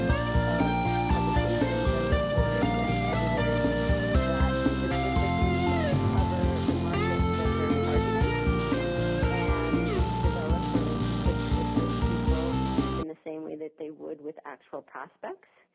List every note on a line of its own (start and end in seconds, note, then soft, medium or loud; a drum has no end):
0.00 0.11 C5 loud
0.00 0.14 C6 medium
0.09 0.30 A#1 loud
0.09 0.47 A#2 medium
0.09 0.47 F3 medium
0.09 0.47 A#3 medium
0.09 0.46 D4 medium
0.09 0.34 D5 medium
0.09 0.56 D5 loud
0.09 0.59 A#5 medium
0.09 kick loud
0.09 hi-hat pedal medium
0.09 open hi-hat loud
0.34 0.55 A#1 medium
0.34 0.82 A#4 medium
0.34 kick medium
0.34 hi-hat pedal medium
0.34 open hi-hat medium
0.47 0.85 F3 medium
0.47 0.86 A#3 medium
0.47 0.85 D4 medium
0.60 0.81 A#1 loud
0.60 1.07 G5 loud
0.60 1.90 A#5 medium
0.60 snare loud
0.60 hi-hat pedal medium
0.60 open hi-hat loud
0.85 1.06 A#1 loud
0.85 1.09 A#2 medium
0.85 1.10 F3 medium
0.85 1.11 A#3 medium
0.85 1.12 D4 medium
0.85 1.10 F4 medium
0.85 hi-hat pedal medium
0.85 open hi-hat medium
1.10 1.31 A#1 loud
1.10 1.48 A#2 medium
1.10 1.48 F3 medium
1.10 1.48 A#3 medium
1.10 1.47 D4 medium
1.10 1.36 G4 medium
1.10 1.37 A5 medium
1.10 kick medium
1.10 hi-hat pedal medium
1.10 open hi-hat loud
1.36 1.57 A#1 loud
1.36 1.61 F4 medium
1.36 1.59 D5 loud
1.36 kick medium
1.36 hi-hat pedal medium
1.36 open hi-hat medium
1.48 1.75 A#2 medium
1.48 1.74 F3 medium
1.48 1.74 A#3 medium
1.48 1.73 D4 medium
1.60 1.81 A#1 medium
1.60 1.86 A4 medium
1.60 2.14 C5 medium
1.60 snare loud
1.60 hi-hat pedal medium
1.60 open hi-hat medium
1.74 1.87 F3 soft
1.74 1.87 A#3 medium
1.74 1.86 D4 medium
1.85 2.28 A#1 loud
1.85 2.50 A#2 medium
1.85 2.50 D3 medium
1.85 2.52 G3 medium
1.85 2.50 A#3 medium
1.85 2.49 D4 medium
1.85 2.12 G4 medium
1.85 4.21 D6 loud
1.85 kick medium
1.85 hi-hat pedal medium
1.85 open hi-hat medium
2.12 2.59 D5 loud
2.12 2.37 D5 loud
2.12 kick loud
2.12 hi-hat pedal medium
2.12 open hi-hat loud
2.37 2.58 A#1 loud
2.37 2.85 A#4 medium
2.37 kick medium
2.37 hi-hat pedal medium
2.37 open hi-hat medium
2.50 2.87 G3 medium
2.50 2.89 A#3 soft
2.50 2.88 D4 medium
2.63 2.83 A#1 loud
2.63 3.14 F5 loud
2.63 snare loud
2.63 hi-hat pedal medium
2.63 open hi-hat loud
2.88 3.09 A#1 loud
2.88 3.12 D3 medium
2.88 3.12 G3 medium
2.88 3.13 A#3 medium
2.88 3.14 D4 medium
2.88 3.13 G4 medium
2.88 hi-hat pedal medium
2.88 open hi-hat medium
3.13 3.34 A#1 loud
3.13 3.51 D3 medium
3.13 3.51 G3 medium
3.13 3.50 A#3 medium
3.13 3.50 D4 medium
3.13 3.38 A4 medium
3.13 3.37 E5 medium
3.13 hi-hat pedal medium
3.13 open hi-hat loud
3.38 3.59 A#1 loud
3.38 3.86 A#4 medium
3.38 4.11 D5 loud
3.38 hi-hat pedal medium
3.38 open hi-hat medium
3.51 3.77 A#2 medium
3.51 3.77 D3 medium
3.51 3.77 G3 medium
3.51 3.76 A#3 medium
3.51 3.75 D4 medium
3.64 3.85 A#1 medium
3.64 snare medium
3.64 hi-hat pedal medium
3.64 open hi-hat medium
3.76 4.14 G3 soft
3.76 4.15 A#3 medium
3.76 4.14 D4 medium
3.89 4.10 A#1 medium
3.89 4.15 G4 medium
3.89 kick medium
3.89 hi-hat pedal medium
3.89 open hi-hat medium
4.14 4.35 C2 loud
4.14 4.52 C3 medium
4.14 4.53 G3 medium
4.14 4.53 C4 medium
4.14 4.51 E4 medium
4.14 4.40 C5 loud
4.14 4.40 E5 medium
4.14 5.19 E6 loud
4.14 kick loud
4.14 hi-hat pedal medium
4.14 open hi-hat medium
4.40 4.61 C2 medium
4.40 4.88 C5 medium
4.40 4.93 C5 loud
4.40 kick medium
4.40 snare soft
4.40 hi-hat pedal medium
4.40 open hi-hat medium
4.52 4.90 G3 soft
4.52 4.91 C4 medium
4.52 4.90 E4 medium
4.66 4.86 C2 loud
4.66 snare loud
4.66 hi-hat pedal medium
4.66 open hi-hat loud
4.91 5.12 C2 medium
4.91 5.15 C3 medium
4.91 5.17 G3 medium
4.91 5.16 C4 medium
4.91 5.17 E4 medium
4.91 5.16 G4 medium
4.91 5.89 F5 medium
4.91 hi-hat pedal medium
4.91 open hi-hat medium
5.16 5.37 F1 loud
5.16 5.54 F3 medium
5.16 5.54 A3 medium
5.16 5.53 C4 medium
5.16 5.53 F4 medium
5.16 5.41 A4 medium
5.16 5.68 C6 loud
5.16 kick medium
5.16 hi-hat pedal medium
5.16 open hi-hat medium
5.41 5.63 F1 loud
5.41 5.67 F4 medium
5.41 kick medium
5.41 hi-hat pedal medium
5.41 open hi-hat medium
5.54 5.80 F3 medium
5.54 5.80 A3 medium
5.54 5.80 C4 medium
5.54 5.78 F4 medium
5.66 5.88 F1 medium
5.66 5.92 A4 medium
5.66 6.14 A5 medium
5.66 snare medium
5.79 6.17 A3 medium
5.79 6.18 C4 medium
5.79 6.17 F4 medium
5.92 6.13 G1 medium
5.92 6.18 G4 medium
5.92 mid tom medium
6.05 floor tom medium
6.17 6.39 F1 loud
6.17 6.56 F3 medium
6.17 6.56 A3 medium
6.17 6.56 C4 medium
6.17 6.55 F4 medium
6.17 6.43 A4 medium
6.17 kick medium
6.17 closed hi-hat medium
6.43 6.64 F1 medium
6.43 6.69 G4 medium
6.43 kick medium
6.43 snare soft
6.43 closed hi-hat medium
6.56 6.92 F3 medium
6.56 6.94 A3 medium
6.56 6.94 C4 medium
6.56 6.94 F4 medium
6.68 6.90 F1 medium
6.68 7.16 F4 medium
6.68 snare loud
6.68 closed hi-hat loud
6.94 7.15 F1 loud
6.94 7.32 F3 medium
6.94 7.33 A3 medium
6.94 7.32 C4 medium
6.94 7.31 F4 medium
6.94 8.22 A4 medium
6.94 closed hi-hat medium
7.19 7.40 F1 loud
7.19 7.45 A4 medium
7.19 kick medium
7.19 closed hi-hat medium
7.32 7.84 A3 soft
7.32 7.83 C4 soft
7.32 7.82 F4 medium
7.45 7.66 F1 loud
7.45 7.70 G4 medium
7.45 kick medium
7.45 closed hi-hat medium
7.70 7.92 F1 medium
7.70 7.96 F4 medium
7.70 snare medium
7.70 closed hi-hat medium
7.83 8.21 A3 medium
7.83 8.22 C4 medium
7.83 8.21 F4 medium
7.95 8.16 A1 medium
7.95 8.20 A4 medium
7.95 kick medium
7.95 closed hi-hat medium
8.20 8.42 A#1 loud
8.20 8.59 D3 medium
8.20 8.58 F3 medium
8.20 8.58 A#3 medium
8.20 8.57 D4 medium
8.20 8.46 A4 medium
8.20 8.69 A#4 loud
8.20 kick loud
8.20 closed hi-hat medium
8.46 8.67 A#1 loud
8.46 8.72 G4 medium
8.46 kick medium
8.46 snare soft
8.46 closed hi-hat medium
8.59 8.98 A#2 medium
8.59 8.95 D3 medium
8.59 8.96 F3 medium
8.59 8.97 A#3 medium
8.59 8.97 D4 medium
8.72 8.93 A#1 medium
8.72 9.19 F4 medium
8.72 9.23 C5 medium
8.72 snare loud
8.72 closed hi-hat medium
8.97 9.18 A#1 medium
8.97 9.35 D3 medium
8.97 9.36 F3 medium
8.97 9.35 A#3 medium
8.97 9.34 D4 medium
8.97 closed hi-hat medium
9.22 9.43 A#1 loud
9.22 9.48 A4 medium
9.22 9.95 A#4 medium
9.22 kick medium
9.22 closed hi-hat medium
9.35 9.87 F3 soft
9.35 9.87 A#3 soft
9.35 9.85 D4 medium
9.48 9.69 A#1 loud
9.48 9.74 G4 medium
9.48 kick medium
9.48 closed hi-hat medium
9.73 9.94 A#1 loud
9.73 9.99 F4 medium
9.73 snare medium
9.73 closed hi-hat medium
9.85 9.99 F3 medium
9.85 9.99 A#3 medium
9.85 9.98 D4 medium
9.98 10.40 A#1 medium
9.98 10.62 A#2 medium
9.98 10.62 D3 medium
9.98 10.63 G3 loud
9.98 10.61 A#3 medium
9.98 10.61 D4 medium
9.98 10.23 A4 medium
9.98 kick medium
9.98 closed hi-hat medium
10.24 10.49 A#4 medium
10.24 kick loud
10.24 closed hi-hat medium
10.50 10.70 A#1 medium
10.50 10.75 A4 medium
10.50 kick medium
10.50 closed hi-hat medium
10.62 11.01 A#2 medium
10.62 10.99 D3 medium
10.62 11.00 G3 medium
10.62 11.00 A#3 medium
10.62 11.00 D4 medium
10.75 10.96 A#1 loud
10.75 11.23 G4 medium
10.75 snare loud
10.75 closed hi-hat medium
11.00 11.21 A#1 loud
11.00 11.38 D3 medium
11.00 11.39 G3 medium
11.00 11.38 A#3 medium
11.00 11.37 D4 medium
11.00 closed hi-hat medium
11.25 11.46 A#1 loud
11.25 11.51 A#4 medium
11.25 kick medium
11.25 closed hi-hat medium
11.38 11.91 G3 soft
11.38 11.89 A#3 medium
11.38 11.88 D4 medium
11.51 11.72 A#1 loud
11.51 11.76 A4 medium
11.51 kick medium
11.51 closed hi-hat medium
11.76 11.97 A#1 medium
11.76 12.01 G4 medium
11.76 snare medium
11.76 closed hi-hat medium
11.89 12.27 G3 medium
11.89 12.28 A#3 medium
11.89 12.27 D4 medium
12.02 12.23 A#1 medium
12.02 12.26 A#4 medium
12.02 kick medium
12.02 closed hi-hat medium
12.27 12.48 C2 medium
12.27 12.65 C3 medium
12.27 12.66 G3 medium
12.27 12.65 C4 medium
12.27 12.64 E4 medium
12.27 12.52 A#4 medium
12.27 kick loud
12.27 closed hi-hat medium
12.52 12.74 C2 medium
12.52 12.78 A4 medium
12.52 snare soft
12.52 closed hi-hat medium
12.65 13.02 C3 medium
12.65 13.03 G3 medium
12.65 13.03 C4 medium
12.65 13.03 E4 medium
12.78 12.99 C2 loud
12.78 13.03 G4 medium
12.78 snare loud
12.78 closed hi-hat medium